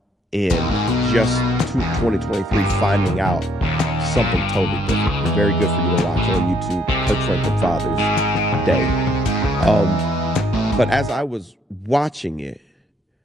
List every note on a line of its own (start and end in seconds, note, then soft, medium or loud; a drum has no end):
0.50 0.68 D#1 medium
0.50 0.68 D#2 loud
0.50 4.85 G3 medium
0.50 4.85 A#3 medium
0.50 2.68 D#4 medium
0.50 4.85 A#4 medium
0.50 kick loud
0.50 closed hi-hat medium
0.50 maracas medium
0.69 0.86 G#1 medium
0.69 0.87 G#2 loud
0.69 kick loud
0.87 1.57 B1 medium
0.87 1.60 B2 medium
0.87 closed hi-hat medium
0.87 maracas soft
1.24 closed hi-hat medium
1.59 1.78 D#1 medium
1.59 1.79 D#2 medium
1.59 snare loud
1.59 closed hi-hat loud
1.59 maracas loud
1.78 1.95 E1 medium
1.78 1.96 E2 loud
1.78 kick medium
1.96 2.31 D#1 medium
1.96 2.27 D#2 medium
1.96 kick medium
1.96 closed hi-hat medium
1.96 maracas soft
2.33 closed hi-hat medium
2.33 maracas soft
2.51 3.02 G1 loud
2.51 3.06 G2 loud
2.51 kick loud
2.70 4.87 C#4 medium
2.70 kick loud
2.70 closed hi-hat medium
2.70 maracas loud
3.06 3.23 D#1 medium
3.06 3.24 D#2 medium
3.06 closed hi-hat medium
3.06 maracas soft
3.24 3.58 D#1 medium
3.24 3.54 D#2 medium
3.42 closed hi-hat medium
3.61 4.12 D#1 loud
3.61 4.15 D#2 loud
3.61 kick loud
3.79 snare loud
3.79 closed hi-hat medium
3.79 maracas loud
4.16 4.33 A#1 medium
4.16 4.33 A#2 medium
4.16 kick medium
4.16 closed hi-hat medium
4.16 maracas soft
4.34 4.85 G1 medium
4.34 4.88 G2 loud
4.34 kick loud
4.53 closed hi-hat medium
4.53 maracas soft
4.88 5.05 G#1 medium
4.88 5.06 G#2 loud
4.88 11.22 G#3 medium
4.88 11.22 D#4 medium
4.88 11.22 G#4 medium
4.88 11.22 D#5 medium
4.88 kick loud
4.88 closed hi-hat loud
4.88 maracas medium
5.07 5.24 C#2 loud
5.07 5.24 C#3 loud
5.07 kick loud
5.25 5.94 E2 loud
5.25 5.97 E3 loud
5.25 closed hi-hat medium
5.62 closed hi-hat medium
5.97 6.15 G#1 medium
5.97 6.16 G#2 medium
5.97 snare loud
5.97 closed hi-hat medium
5.97 maracas loud
6.15 6.33 A1 medium
6.15 6.34 A2 loud
6.15 kick loud
6.34 6.68 G#1 medium
6.34 6.64 G#2 medium
6.34 kick medium
6.34 closed hi-hat medium
6.34 maracas soft
6.70 closed hi-hat medium
6.70 maracas soft
6.88 7.40 C2 loud
6.88 7.42 C3 loud
6.88 kick loud
7.07 kick loud
7.07 closed hi-hat medium
7.07 maracas medium
7.44 7.61 G#1 medium
7.44 7.60 G#2 medium
7.44 closed hi-hat medium
7.44 maracas soft
7.62 7.96 G#1 medium
7.62 7.91 G#2 medium
7.80 closed hi-hat medium
7.98 8.49 G#1 loud
7.98 8.52 G#2 loud
7.98 maracas soft
8.17 snare medium
8.17 maracas loud
8.35 snare medium
8.53 8.70 D#2 medium
8.53 8.71 D#3 loud
8.53 mid tom medium
8.71 9.23 C2 medium
8.71 9.25 C3 medium
8.71 mid tom medium
8.89 kick medium
9.07 floor tom medium
9.26 9.43 G#1 medium
9.26 9.43 G#2 loud
9.26 kick loud
9.26 closed hi-hat loud
9.26 maracas medium
9.44 9.61 C#2 loud
9.44 9.61 C#3 loud
9.44 kick loud
9.61 10.32 E2 loud
9.61 10.34 E3 loud
9.61 kick medium
9.61 closed hi-hat medium
9.61 maracas soft
9.99 closed hi-hat medium
10.35 10.53 G#1 medium
10.35 10.53 G#2 medium
10.35 snare loud
10.35 closed hi-hat medium
10.35 maracas loud
10.53 10.71 A1 medium
10.53 10.71 A2 medium
10.53 kick loud
10.72 11.06 G#1 medium
10.72 11.02 G#2 medium
10.72 kick medium
10.72 closed hi-hat medium
10.72 maracas soft
11.09 closed hi-hat medium
11.09 maracas soft